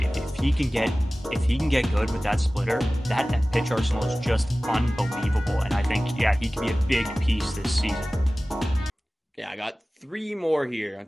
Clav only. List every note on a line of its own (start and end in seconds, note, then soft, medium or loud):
0.03 0.13 G#3 medium
0.03 0.13 C#4 medium
0.03 0.13 E4 medium
0.03 0.13 F#4 medium
0.03 0.13 A#4 medium
0.14 0.28 G#3 medium
0.14 0.28 C#4 medium
0.14 0.28 E4 medium
0.14 0.28 F#4 medium
0.14 0.28 A#4 medium
0.38 0.47 G#3 medium
0.38 0.47 C#4 medium
0.38 0.47 E4 medium
0.38 0.47 F#4 medium
0.38 0.48 A#4 medium
0.76 0.88 G#3 medium
0.76 0.88 C#4 medium
0.76 0.88 E4 medium
0.76 0.88 F#4 medium
0.76 0.88 A#4 loud
1.24 1.32 G#3 medium
1.24 1.32 C#4 medium
1.24 1.32 E4 medium
1.24 1.32 F#4 medium
1.24 1.32 A#4 loud
1.59 1.68 G#3 medium
1.59 1.68 C#4 medium
1.59 1.68 E4 medium
1.59 1.68 F#4 medium
1.59 1.69 A#4 medium
1.97 2.06 G#3 medium
1.97 2.06 C#4 medium
1.97 2.06 E4 medium
1.97 2.07 F#4 medium
1.97 2.07 A#4 medium
2.08 2.22 G#3 medium
2.08 2.22 C#4 medium
2.08 2.22 E4 medium
2.08 2.22 F#4 medium
2.08 2.22 A#4 medium
2.32 2.41 B3 medium
2.32 2.41 C#4 medium
2.32 2.41 D#4 medium
2.32 2.41 F#4 medium
2.32 2.41 A#4 medium
2.69 2.81 B3 medium
2.69 2.81 C#4 medium
2.69 2.81 D#4 medium
2.69 2.81 F#4 medium
2.69 2.81 A#4 loud
3.18 3.25 B3 medium
3.18 3.25 C#4 medium
3.18 3.25 D#4 medium
3.18 3.25 F#4 medium
3.18 3.26 A#4 medium
3.53 3.62 B3 medium
3.53 3.62 C#4 medium
3.53 3.62 D#4 medium
3.53 3.62 F#4 medium
3.53 3.62 A#4 loud
3.90 4.00 B3 medium
3.90 4.00 C#4 medium
3.90 4.00 D#4 medium
3.90 4.00 F#4 medium
3.90 4.00 A#4 medium
4.01 4.15 B3 medium
4.01 4.15 C#4 medium
4.01 4.15 D#4 medium
4.01 4.15 F#4 medium
4.01 4.15 A#4 medium
4.26 4.34 B3 medium
4.26 4.34 C#4 medium
4.26 4.35 D#4 medium
4.26 4.35 F#4 medium
4.26 4.35 A#4 medium
4.63 4.75 B3 medium
4.63 4.75 C#4 medium
4.63 4.75 D#4 medium
4.63 4.75 F#4 medium
4.63 4.75 A#4 loud
5.11 5.19 B3 medium
5.11 5.19 C#4 medium
5.11 5.19 D#4 medium
5.11 5.19 F#4 medium
5.11 5.19 A#4 medium
5.46 5.55 B3 medium
5.46 5.55 C#4 medium
5.46 5.55 D#4 medium
5.46 5.56 F#4 medium
5.46 5.56 A#4 loud
5.84 5.93 B3 medium
5.84 5.93 C#4 medium
5.84 5.94 D#4 medium
5.84 5.94 F#4 medium
5.84 5.94 A#4 medium
5.95 6.09 B3 medium
5.95 6.09 C#4 medium
5.95 6.09 D#4 medium
5.95 6.09 F#4 medium
5.95 6.09 A#4 medium
6.19 6.28 G#3 medium
6.19 6.28 C#4 medium
6.19 6.28 E4 medium
6.19 6.28 F#4 medium
6.19 6.28 A#4 medium
6.56 6.68 G#3 medium
6.56 6.68 C#4 medium
6.56 6.68 E4 medium
6.56 6.68 F#4 medium
6.56 6.69 A#4 loud
7.05 7.12 G#3 medium
7.05 7.12 C#4 medium
7.05 7.13 E4 medium
7.05 7.13 F#4 medium
7.05 7.13 A#4 loud
7.40 7.49 G#3 medium
7.40 7.49 C#4 medium
7.40 7.49 E4 medium
7.40 7.49 F#4 medium
7.40 7.49 A#4 loud
7.78 7.87 G#3 medium
7.78 7.87 C#4 medium
7.78 7.87 E4 medium
7.78 7.88 F#4 medium
7.78 7.88 A#4 medium
7.88 8.02 G#3 medium
7.88 8.02 C#4 medium
7.88 8.03 E4 medium
7.88 8.03 F#4 medium
7.88 8.03 A#4 medium
8.13 8.21 G#3 medium
8.13 8.22 C#4 medium
8.13 8.22 E4 medium
8.13 8.22 F#4 medium
8.13 8.22 A#4 medium
8.50 8.62 G#3 medium
8.50 8.62 C#4 medium
8.50 8.62 E4 medium
8.50 8.62 F#4 medium
8.50 8.62 A#4 loud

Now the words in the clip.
If if he can get if he can get good with that splitter, that pitch arsenal is just unbelievable. And I think, yeah, he could be a big piece this season. Yeah, I got three more here.